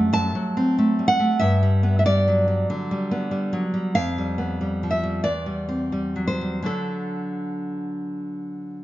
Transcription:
0.00 0.66 G3 medium
0.00 0.77 A3 medium
0.00 0.24 C4 medium
0.00 0.11 F#5 loud
0.13 0.35 F#2 medium
0.13 1.04 A5 loud
0.35 1.30 F#3 medium
0.57 1.40 C4 medium
0.79 1.18 A3 medium
0.99 1.41 G3 medium
1.08 1.38 F#5 loud
1.20 1.40 A3 medium
1.39 2.63 G2 medium
1.39 1.94 E5 loud
1.63 2.05 G3 medium
1.83 2.77 B3 medium
1.99 2.04 E5 medium
2.06 2.46 G3 medium
2.06 3.91 D5 loud
2.28 3.21 F#3 medium
2.48 2.90 G3 medium
2.70 3.64 D3 medium
2.91 3.30 G3 medium
3.11 3.95 B3 medium
3.31 3.73 G3 medium
3.53 3.95 F#3 medium
3.74 3.95 G3 medium
3.95 5.22 F2 medium
3.95 4.89 F5 loud
4.18 4.60 G3 medium
4.38 5.25 B3 medium
4.61 5.02 G3 medium
4.83 5.26 F3 soft
4.91 5.23 E5 medium
5.03 5.25 G3 medium
5.24 6.63 E2 medium
5.24 6.24 D5 medium
5.46 5.91 G3 soft
5.69 6.62 C4 medium
5.92 6.40 G3 medium
6.16 6.62 F#3 soft
6.27 6.65 C5 medium
6.41 6.65 G3 soft
6.63 8.84 D3 medium
6.63 8.84 F#3 soft
6.63 8.84 D4 medium
6.63 8.84 A4 medium

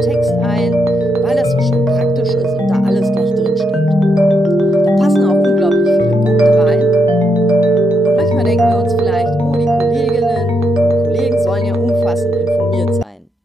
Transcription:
0.00 0.26 A#2 medium
0.00 0.24 A#4 medium
0.14 0.38 D5 medium
0.28 0.52 F3 medium
0.43 0.67 A#3 medium
0.58 0.81 A#4 medium
0.73 0.96 D5 medium
0.87 1.10 A#4 medium
1.01 1.16 A4 medium
1.15 1.39 A#4 medium
1.29 1.44 D5 medium
1.44 2.55 C3 medium
1.59 1.82 A#3 medium
1.73 1.96 A#4 medium
1.87 2.10 D#5 medium
2.01 2.24 A#4 medium
2.16 2.30 A4 soft
2.29 2.53 A#4 medium
2.44 2.67 D#5 medium
2.59 2.82 G3 medium
2.73 2.97 A#3 medium
2.88 3.11 A#4 medium
3.02 3.25 D#5 medium
3.17 3.40 A#4 medium
3.31 3.45 A4 medium
3.46 3.68 A#4 medium
3.60 3.74 D#5 medium
3.74 4.84 D#3 medium
3.88 4.11 G3 medium
4.02 4.25 G4 medium
4.17 4.39 D5 medium
4.31 4.53 G4 medium
4.45 4.59 F4 medium
4.60 4.82 G4 medium
4.73 4.96 D5 medium
4.87 5.10 G3 medium
5.01 5.24 D4 medium
5.15 5.38 G4 medium
5.30 5.52 D5 medium
5.45 5.67 G4 medium
5.58 5.72 F4 medium
5.71 5.94 G4 medium
5.86 6.00 D5 medium
6.00 7.05 A#2 medium
6.13 6.35 A3 medium
6.26 6.48 A4 medium
6.40 6.62 D5 medium
6.53 6.75 A4 medium
6.67 6.81 G4 medium
6.81 7.03 A4 medium
6.93 7.16 D5 medium
7.08 7.30 F3 medium
7.22 7.44 A3 medium
7.36 7.58 A4 medium
7.49 7.72 D5 medium
7.63 7.85 A4 medium
7.77 7.91 G4 medium
7.91 8.13 A4 medium
8.05 8.18 D5 medium
8.18 9.23 G2 medium
8.31 8.53 A#3 medium
8.45 8.67 A#4 medium
8.59 8.80 F5 medium
8.72 8.93 A#4 medium
8.85 8.99 A4 medium
8.99 9.21 A#4 medium
9.13 9.34 F5 medium
9.26 9.48 D3 medium
9.40 9.62 A#3 medium
9.54 9.76 A#4 medium
9.67 9.89 F5 medium
9.80 10.03 A#4 medium
9.95 10.09 A4 medium
10.09 10.31 A#4 medium
10.22 10.36 F5 medium
10.36 11.43 G2 medium
10.49 10.71 A#3 medium
10.63 10.85 A#4 medium
10.76 10.99 D5 medium
10.91 11.13 A#4 medium
11.05 11.19 A4 soft
11.19 11.41 A#4 medium
11.32 11.55 D5 medium
11.47 12.56 G2 medium
11.61 11.84 A#3 medium
11.75 11.97 A#4 medium
11.89 12.12 D5 medium
12.03 12.26 A#4 medium
12.18 12.32 A4 medium
12.33 12.55 A#4 medium
12.47 12.60 D5 medium
12.60 13.03 G2 medium
12.74 12.96 A#3 medium
12.88 13.03 A#4 medium

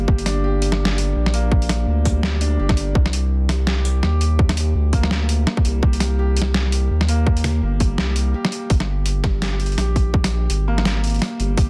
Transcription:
0.00 2.05 G3 medium
0.00 1.34 A#3 loud
0.00 0.26 D4 loud
0.00 0.08 G4 loud
0.08 1.15 G1 medium
0.08 0.24 G4 medium
0.08 kick loud
0.18 closed hi-hat soft
0.26 0.43 D4 loud
0.26 snare medium
0.26 closed hi-hat medium
0.44 0.61 G4 loud
0.62 closed hi-hat medium
0.72 snare medium
0.85 snare loud
0.98 closed hi-hat medium
1.16 1.86 A#1 loud
1.26 snare medium
1.34 1.51 A#3 loud
1.34 closed hi-hat medium
1.52 kick loud
1.62 closed hi-hat soft
1.69 snare medium
1.69 closed hi-hat medium
1.87 2.58 D2 loud
2.05 2.22 G3 medium
2.05 kick medium
2.05 closed hi-hat medium
2.23 2.40 G4 medium
2.23 snare loud
2.23 snare medium
2.41 2.59 D4 loud
2.41 closed hi-hat medium
2.59 2.94 G1 loud
2.59 2.77 G4 loud
2.69 kick loud
2.69 snare medium
2.77 closed hi-hat medium
2.95 4.02 C2 loud
2.95 kick loud
3.06 snare medium
3.13 closed hi-hat medium
3.49 3.66 G3 medium
3.49 snare medium
3.49 closed hi-hat medium
3.67 3.83 G4 medium
3.67 snare loud
3.85 4.02 G4 medium
3.85 closed hi-hat medium
4.03 4.74 D#2 medium
4.03 4.20 G4 loud
4.03 snare medium
4.21 closed hi-hat medium
4.39 kick loud
4.49 snare medium
4.49 closed hi-hat soft
4.57 closed hi-hat medium
4.75 5.46 D2 loud
4.93 5.10 A#3 loud
4.93 kick medium
4.93 closed hi-hat medium
5.03 snare medium
5.11 snare loud
5.29 closed hi-hat medium
5.47 snare medium
5.57 kick loud
5.65 5.82 C2 loud
5.65 5.82 G3 medium
5.65 closed hi-hat medium
5.83 6.89 C2 loud
5.83 5.99 G4 medium
5.83 kick loud
5.93 closed hi-hat soft
6.00 6.17 G4 medium
6.00 snare medium
6.00 closed hi-hat medium
6.19 6.36 G4 loud
6.37 closed hi-hat medium
6.42 snare medium
6.54 snare loud
6.72 closed hi-hat medium
6.91 7.61 D#2 loud
7.01 snare medium
7.08 7.26 A#3 loud
7.08 closed hi-hat medium
7.27 kick loud
7.37 closed hi-hat soft
7.44 snare medium
7.44 closed hi-hat medium
7.62 7.97 G1 loud
7.80 7.97 G3 medium
7.80 kick medium
7.80 closed hi-hat medium
7.98 8.34 C2 loud
7.98 8.15 G4 medium
7.98 snare loud
7.98 snare medium
8.16 8.33 G4 medium
8.16 closed hi-hat medium
8.34 8.51 G4 loud
8.45 snare medium
8.52 closed hi-hat medium
8.70 9.77 G1 medium
8.70 kick loud
8.70 closed hi-hat medium
8.80 snare medium
9.06 closed hi-hat medium
9.24 9.41 G3 medium
9.24 kick loud
9.24 snare medium
9.42 9.58 G4 medium
9.42 snare loud
9.42 closed hi-hat medium
9.60 9.76 G4 medium
9.60 closed hi-hat soft
9.66 closed hi-hat soft
9.72 closed hi-hat soft
9.78 10.49 A#1 loud
9.78 9.95 G4 loud
9.78 snare medium
9.78 closed hi-hat medium
9.96 kick medium
9.96 closed hi-hat soft
10.14 kick loud
10.24 snare medium
10.24 closed hi-hat medium
10.50 11.20 G#1 loud
10.50 closed hi-hat medium
10.68 10.85 A#3 loud
10.78 snare medium
10.85 snare loud
10.85 closed hi-hat medium
11.04 closed hi-hat soft
11.07 closed hi-hat soft
11.10 closed hi-hat soft
11.14 closed hi-hat soft
11.16 closed hi-hat soft
11.19 snare medium
11.19 closed hi-hat soft
11.22 closed hi-hat medium
11.39 11.56 G1 loud
11.39 11.56 G3 medium
11.39 closed hi-hat soft
11.57 11.70 G1 medium
11.57 11.70 G4 medium
11.57 kick loud
11.57 closed hi-hat medium

